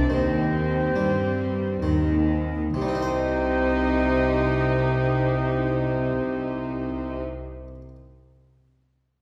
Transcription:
Already playing: harpsichord C4 D#4
0.10 double bass section D#2, cello section D#3, harpsichord D#3, viola section C4, violin section C4 C5, flute G4
0.94 double bass section G2, cello section G3, harpsichord G3
1.82 double bass section D#2, cello section D#3, harpsichord D#3
2.74 double bass section C2, harpsichord C3, cello section C3, viola section D#4, violin section D#4 C5, flute G4
2.82 harpsichord G3
2.88 harpsichord C4
2.95 harpsichord D#4
3.02 harpsichord C5

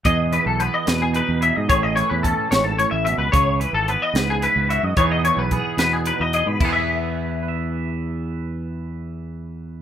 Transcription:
0.05 clean electric guitar E2 G#4 D#5, fingered electric bass E2, kick, closed hi-hat
0.32 clean electric guitar E3 B4, closed hi-hat
0.46 fingered electric bass B1, clean electric guitar A4
0.60 clean electric guitar B3 B4, closed hi-hat
0.74 clean electric guitar D#5
0.86 fingered electric bass E2, clean electric guitar B2 B4, snare, closed hi-hat
1.02 clean electric guitar G#4
1.13 clean electric guitar D#4 B4, closed hi-hat
1.29 fingered electric bass E2
1.41 clean electric guitar G#4 E5, closed hi-hat
1.56 fingered electric bass G#2, clean electric guitar D#5
1.68 fingered electric bass A1, clean electric guitar A2 G#4 C#5, kick, closed hi-hat
1.83 clean electric guitar D#5
1.96 clean electric guitar E3 C#5, closed hi-hat
2.10 fingered electric bass E2, clean electric guitar B4
2.23 clean electric guitar C#4 A4, kick, closed hi-hat
2.51 fingered electric bass A1, clean electric guitar G#2 C#5, snare, closed hi-hat
2.64 clean electric guitar A4
2.79 clean electric guitar A2 C#5, closed hi-hat
2.91 fingered electric bass A1, clean electric guitar E5
3.05 clean electric guitar B2 E5, closed hi-hat
3.18 fingered electric bass C#2, clean electric guitar B4
3.32 fingered electric bass C#2, clean electric guitar C#3 G#4 C#5, kick, closed hi-hat
3.60 clean electric guitar E3 B4, closed hi-hat
3.73 fingered electric bass G#1, clean electric guitar A4
3.88 clean electric guitar B3 B4, closed hi-hat
4.02 clean electric guitar D#5
4.14 fingered electric bass C#2, clean electric guitar G#2 B4, snare, closed hi-hat
4.30 clean electric guitar G#4
4.42 clean electric guitar E4 B4, closed hi-hat
4.56 fingered electric bass C#2
4.69 clean electric guitar F#4 E5, closed hi-hat
4.83 fingered electric bass F#2, clean electric guitar D#5
4.97 clean electric guitar E2 E3 B3 D#4 G#4 C#5, fingered electric bass E2, kick, closed hi-hat
5.11 clean electric guitar D#5
5.24 clean electric guitar E3 C#5, closed hi-hat
5.37 fingered electric bass B1, clean electric guitar B4
5.51 clean electric guitar B3 G#4, kick, closed hi-hat
5.78 fingered electric bass E2, clean electric guitar B2 B4, snare, closed hi-hat
5.93 clean electric guitar G#4
6.06 clean electric guitar D#4 B4, closed hi-hat
6.20 fingered electric bass E2, clean electric guitar D#5
6.33 clean electric guitar G#4 D#5, closed hi-hat
6.47 fingered electric bass G#2, clean electric guitar B4
6.60 fingered electric bass E2, clean electric guitar E2 E3 B3 E4, kick, crash
6.65 clean electric guitar G#4
6.69 clean electric guitar B4 E5
7.43 clean electric guitar B4
7.48 clean electric guitar E5

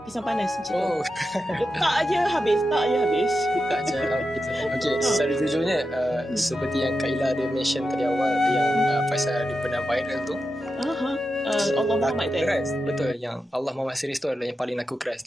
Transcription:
Already playing: harp D#1 D#2 A#2 A#3 C#4 F#4 A#4 C#5 D#5 F#5 G#5 A#5 B5 D#6
0.02 harp D#4
0.20 harp F#4 C#5 C#6, flute G#5
0.24 harp F#5 A#5
0.45 harp D#4
0.66 harp A#3, flute F#5
0.88 harp F#3
1.09 harp A#2, flute A#5
1.31 harp F#3
1.48 harp D#1 D#2 B4 E5 B5, flute G#5
1.53 harp G#5
1.72 harp D#3
1.92 harp B3
2.13 harp D#4
2.31 harp G#4 A#4 D#5 A#5
2.36 harp F#5
2.53 harp F#4
2.72 harp G#4 B4 E5 G#5 B5, flute F#5
2.96 harp F#4
3.17 harp D#4
3.37 harp B3
3.53 harp F#3 F#5 F#6
3.58 harp B5 D#6
3.78 harp D#3
3.96 harp E1 E2 G#5 C#6 G#6, flute E5
4.01 harp E6
4.21 harp B2
4.40 harp B3
4.61 harp D#4
4.79 harp G#4 E5 E6
4.84 harp A#5 C#6
5.04 harp E4
5.24 harp B4, flute C#5
5.45 harp E4
5.66 harp D#4, flute B4
5.88 harp B3
6.08 harp E3, flute C#5
6.31 harp B2
6.52 harp F#1 F#2 D#5 G#5 B5 D#6, flute D#5
6.74 harp F#3
6.95 harp A3
7.16 harp C#4
7.35 harp F#4 B4 E5 B5
7.40 harp G#5
7.59 harp C#4
7.78 harp A4 C#5 F#5 A5 C#6, flute F#5
8.03 harp C#4
8.25 harp A3
8.48 harp C#3
8.70 harp F#3
8.93 harp C#3
9.14 harp B1 F#4 B4 D#5 F#5, flute D#5
9.40 harp F#2
9.66 harp B3
9.90 harp C#4
10.13 harp F#4 B4 E5 G#5 B5
10.39 harp D#4
10.60 harp F#4 A#4 D#5 A#5, flute C#5
10.66 harp F#5
10.87 harp D#4
11.10 harp C#4
11.35 harp B3
11.58 harp D#3 G#4 C#5 E5 G#5
11.85 harp F#2
12.09 harp F#1 F#2 F#4 B4 D#5 F#5, flute D#5
12.37 harp C#3
12.63 harp A3
12.89 harp C#4

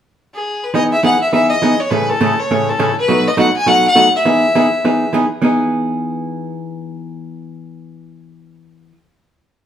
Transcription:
0.34 fiddle G#4
0.63 fiddle B4
0.74 hollow-body jazz guitar E3 B3 D#4 G#4, fiddle D#5
0.92 fiddle E5
1.03 hollow-body jazz guitar E3 B3 D#4 G#4, fiddle F#5
1.21 fiddle E5
1.32 hollow-body jazz guitar E3 B3 D#4 G#4, fiddle E5
1.49 fiddle D#5
1.62 hollow-body jazz guitar E3 B3 D#4 G#4
1.80 fiddle C#5
1.90 hollow-body jazz guitar A2 C#3 E3 A3 C#4 G#4, fiddle B4
2.09 fiddle A4
2.21 hollow-body jazz guitar A2 C#3 E3 A3 C#4 G#4
2.39 fiddle C#5
2.51 hollow-body jazz guitar A2 C#3 E3 A3 C#4 G#4
2.69 fiddle A4
2.79 hollow-body jazz guitar A2 C#3 E3 A3 C#4 G#4
2.98 fiddle B4
3.08 hollow-body jazz guitar B2 F#3 A3 D#4 F#4
3.28 fiddle D#5
3.37 hollow-body jazz guitar B2 F#3 A3 D#4 F#4, fiddle F#5
3.56 fiddle G#5
3.66 hollow-body jazz guitar B2 F#3 A3 D#4 F#4, fiddle F#5
3.87 fiddle F#5
3.95 hollow-body jazz guitar B2 F#3 A3 D#4 F#4
4.16 fiddle E5
4.25 hollow-body jazz guitar E3 B3 D#4 G#4
4.55 hollow-body jazz guitar E3 B3 D#4 G#4
4.85 hollow-body jazz guitar E3 B3 D#4 G#4
5.13 hollow-body jazz guitar E3 B3 D#4 G#4
5.42 hollow-body jazz guitar E3 B3 D#4 G#4

